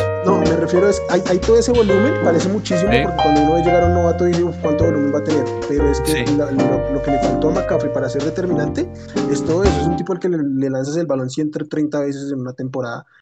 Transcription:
Already playing: G2 D#5
0.00 A#4
0.28 F3 A#3 D#4 G4
0.42 F2 A#4 D5, kick, snare, hi-hat pedal
0.76 A#4 C#5
0.92 D#2
1.09 snare
1.25 snare
1.40 C2, snare, hi-hat pedal
1.74 kick, crash
1.89 G#1 G#4 C5, brush sweep, kick
2.21 F3 A#3 D#4 G4
2.39 snare, hi-hat pedal
2.70 C5 D#5, snare
2.87 C2 C5 F5, brush sweep, kick
3.19 D#5 G5
3.35 snare, hi-hat pedal
3.66 C5 F5
3.84 F2, brush sweep, kick
4.32 snare, hi-hat pedal
4.64 A#4 D5
4.80 G#2 G#4 C5, brush sweep, kick
5.29 F4 A#4, snare, hi-hat pedal
5.45 snare
5.61 muted upright bass stroke, snare
5.77 C2 G4 A#4, brush sweep, kick
6.25 A#1, snare, hi-hat pedal
6.57 D3 G3 C4 F4 A#4 D5, snare
6.73 G1, brush sweep, kick
7.07 D5 F5
7.21 D3 G3 C4 F4, snare, hi-hat pedal
7.54 C5 D#5, snare
7.70 A#1 A#4 D5, brush sweep, kick
8.19 snare, hi-hat pedal
8.50 D3 G3 C4 F4
8.67 F1, brush sweep, kick
9.14 D3 G3 C4 G#4, snare, hi-hat pedal
9.47 A#2, snare
9.64 D#2 D3 G3 C4 F4 G5, kick, snare, crash

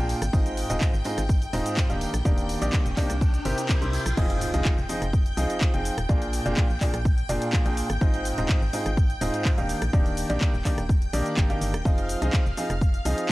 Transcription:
Already playing: A#1 A#2 A#3 D4 F4 G#4 G5 G6
0.09 open hi-hat, tambourine
0.22 G#1, cross-stick, closed hi-hat, tambourine, shaker
0.33 G#1 G#2 C4 D#4 F4 G#4 D#5, kick, tambourine, riser, shaker
0.46 closed hi-hat, tambourine, shaker
0.57 open hi-hat, tambourine
0.70 D#1 G#2 C4 D#4 F4 G#4 D#5, closed hi-hat, tambourine, shaker
0.81 kick, clap, tambourine, shaker
0.94 G#1, tambourine, shaker
1.04 G#2 C4 D#4 F4 G#4 D#5, open hi-hat, tambourine
1.18 G#1, cross-stick, closed hi-hat, tambourine, shaker
1.29 kick, tambourine, shaker
1.42 closed hi-hat, tambourine, shaker
1.53 D#1 G#2 C4 D#4 F4 G#4 D#5, open hi-hat, tambourine
1.66 closed hi-hat, tambourine, shaker
1.77 kick, clap, tambourine, shaker
1.90 D#1 D#3 A#3 D4 D#4 G4 F5, closed hi-hat, tambourine, shaker
2.01 open hi-hat, tambourine
2.14 A#1, cross-stick, closed hi-hat, tambourine, shaker
2.25 D#1 D#3 A#3 D4 D#4 G4 D5, kick, tambourine, shaker
2.37 closed hi-hat, tambourine, shaker
2.49 open hi-hat, tambourine
2.62 A#1 D#3 A#3 D4 D#4 G4 D5, closed hi-hat, tambourine, shaker
2.72 kick, clap, tambourine, shaker
2.86 D#1, closed hi-hat, tambourine, shaker
2.97 C3 A#3 D4 D#4 G4 D5, kick, clap, open hi-hat, tambourine
3.10 C2, cross-stick, closed hi-hat, tambourine, shaker
3.21 kick, tambourine, shaker
3.34 closed hi-hat, tambourine, shaker
3.45 G1 C3 E4 G4 A#4 C5 G5, open hi-hat, tambourine
3.58 closed hi-hat, tambourine, shaker
3.69 kick, clap, tambourine, shaker
3.81 C2 C3 E4 G4 A#4 C5 C6, closed hi-hat, tambourine, shaker
3.93 open hi-hat, tambourine
4.06 A#1, cross-stick, closed hi-hat, shaker
4.17 F1 F3 C4 D#4 F4 G#4 D#5 G5 G6, kick, crash, impact, shaker
4.30 closed hi-hat, shaker
4.41 open hi-hat, shaker
4.54 C2 F3 C4 D#4 F4 G#4 D#5, closed hi-hat, shaker
4.65 kick, clap, shaker
4.78 F1, shaker
4.89 F3 C4 D#4 F4 G#4 D#5, open hi-hat, shaker
5.02 F1, cross-stick, closed hi-hat, shaker
5.13 kick, shaker
5.26 closed hi-hat, shaker
5.37 C2 F3 C4 D#4 F4 G#4 D#5, open hi-hat, shaker
5.50 closed hi-hat, shaker
5.61 kick, clap, shaker
5.74 F1 F3 C4 D#4 F4 G#4 G5, closed hi-hat, shaker
5.85 open hi-hat, shaker
5.98 D#1, cross-stick, closed hi-hat, shaker
6.09 A#1 A#2 A#3 D4 F4 G#4 D5, kick, shaker
6.22 closed hi-hat, shaker
6.33 open hi-hat, shaker
6.46 F1 A#2 A#3 D4 F4 G#4 D5, closed hi-hat, shaker
6.57 kick, clap, shaker
6.70 A#1, shaker
6.81 A#2 A#3 D4 F4 G#4 D5, kick, clap, open hi-hat, shaker
6.94 A#1, cross-stick, closed hi-hat, shaker
7.05 kick, shaker
7.18 closed hi-hat, shaker
7.29 F1 A#2 A#3 D4 F4 G#4 D5, open hi-hat, shaker
7.42 closed hi-hat, shaker
7.53 kick, clap, shaker
7.66 A#1 A#2 A#3 D4 F4 G#4 G5, closed hi-hat, shaker
7.77 open hi-hat, shaker
7.90 G#1, cross-stick, closed hi-hat, shaker
8.01 G#1 G#2 C4 D#4 F4 G#4 D#5, kick, shaker
8.14 closed hi-hat, shaker
8.25 open hi-hat, shaker
8.38 D#1 G#2 C4 D#4 F4 G#4 D#5, closed hi-hat, shaker
8.49 kick, clap, shaker
8.62 G#1, shaker
8.73 G#2 C4 D#4 F4 G#4 D#5, open hi-hat, shaker
8.86 G#1, cross-stick, closed hi-hat, shaker
8.97 kick, shaker
9.10 closed hi-hat, shaker
9.21 D#1 G#2 C4 D#4 F4 G#4 D#5, open hi-hat, shaker
9.34 closed hi-hat, shaker
9.45 kick, clap, shaker
9.58 D#1 D#3 A#3 D4 D#4 G4 F5, closed hi-hat, shaker
9.69 open hi-hat, shaker
9.82 A#1, cross-stick, closed hi-hat, shaker
9.93 D#1 D#3 A#3 D4 D#4 G4 D5, kick, shaker
10.06 closed hi-hat, shaker
10.17 open hi-hat, shaker
10.30 A#1 D#3 A#3 D4 D#4 G4 D5, closed hi-hat, shaker
10.41 kick, clap, shaker
10.54 D#1, shaker
10.65 D#3 A#3 D4 D#4 G4 D5, kick, clap, open hi-hat, shaker
10.78 D#1, cross-stick, closed hi-hat, shaker
10.89 kick, shaker
11.02 closed hi-hat, shaker
11.13 A#1 D#3 A#3 D4 D#4 G4 D5, open hi-hat, shaker
11.26 closed hi-hat, shaker
11.37 G1, kick, clap, shaker
11.50 D#3 A#3 D4 D#4 G4 F5, closed hi-hat, shaker
11.61 G1, open hi-hat, shaker
11.74 D#1, cross-stick, closed hi-hat, shaker
11.85 F1 F3 C4 D#4 F4 G#4 D#5 F5 F6, kick, shaker
11.98 closed hi-hat, shaker
12.09 open hi-hat, shaker
12.22 C2 F3 C4 D#4 F4 G#4 D#5, closed hi-hat, shaker
12.33 kick, clap, shaker
12.46 F1, shaker
12.57 F3 C4 D#4 F4 G#4 D#5, open hi-hat, shaker
12.70 F1, cross-stick, closed hi-hat, shaker
12.81 kick, shaker
12.94 closed hi-hat, shaker
13.05 C2 F3 C4 D#4 F4 G#4 D#5, open hi-hat, shaker
13.18 closed hi-hat, shaker

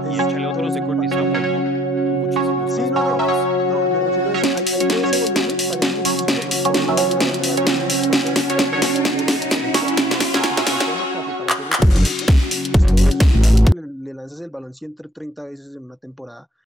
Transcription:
Already playing: C#4 F#4 C#5 F#5
0.19 F#3 C#4 C#5
1.11 F#3 C#4 C#5
1.34 F#3 C#4 C#5
1.44 F#3 C#4 C#5
2.36 F#3 C#4 C#5
2.96 F#3 C#4 C#5
3.19 F#3 C#4 E5
3.28 F#3 C#4 C#5
3.51 swell
4.34 F#3 C#4 C#5
4.44 C#4 F#4 F#5, snare, closed hi-hat, riser
4.57 closed hi-hat
4.67 open hi-hat
4.80 F#3 C#4 C#5, closed hi-hat
4.90 snare, closed hi-hat
5.04 F#3 C#4 C#5
5.13 F#3 C#4 C#5, open hi-hat
5.27 closed hi-hat
5.36 snare, closed hi-hat
5.50 closed hi-hat
5.59 open hi-hat
5.73 closed hi-hat
5.82 snare, closed hi-hat
6.05 F#3 C#4 C#5, open hi-hat
6.19 closed hi-hat
6.28 snare, closed hi-hat
6.42 closed hi-hat
6.51 open hi-hat
6.65 F#3 C#4 C#5, closed hi-hat
6.74 snare, closed hi-hat
6.88 F#3 C#4 E5
6.97 F#3 C#4 C#5, open hi-hat
7.11 closed hi-hat
7.20 snare, closed hi-hat
7.34 closed hi-hat
7.44 open hi-hat
7.57 F#3 C#4 C#5, closed hi-hat
7.67 snare, closed hi-hat
7.90 open hi-hat
8.04 closed hi-hat
8.13 snare, closed hi-hat
8.27 closed hi-hat
8.36 snare, open hi-hat
8.50 F#3 C#4 C#5, closed hi-hat
8.59 snare, closed hi-hat
8.73 F#3 C#4 C#5
8.82 F#3 C#4 C#5, snare, open hi-hat
8.96 closed hi-hat
9.05 snare, closed hi-hat
9.19 closed hi-hat
9.28 snare, open hi-hat
9.42 closed hi-hat
9.51 snare, closed hi-hat
9.74 F#3 C#4 C#5, snare, open hi-hat
9.88 closed hi-hat
9.97 snare, closed hi-hat
10.11 snare, closed hi-hat
10.20 snare, open hi-hat
10.34 F#3 C#4 C#5, snare, closed hi-hat
10.44 snare, closed hi-hat
10.57 F#3 C#4 E5, snare, closed hi-hat
10.67 F#3 C#4 C#5, snare, open hi-hat
10.80 snare, closed hi-hat
11.50 clap
11.73 clap
11.82 F#1 C#4 F#4 F#5, kick, closed hi-hat, crash
11.96 closed hi-hat
12.05 open hi-hat
12.19 closed hi-hat
12.28 kick, snare, closed hi-hat
12.51 open hi-hat
12.65 closed hi-hat
12.74 F#1, kick, closed hi-hat
12.88 closed hi-hat
12.97 open hi-hat
13.11 closed hi-hat
13.20 kick, snare, closed hi-hat
13.34 A1
13.44 open hi-hat
13.57 closed hi-hat
13.67 kick, closed hi-hat

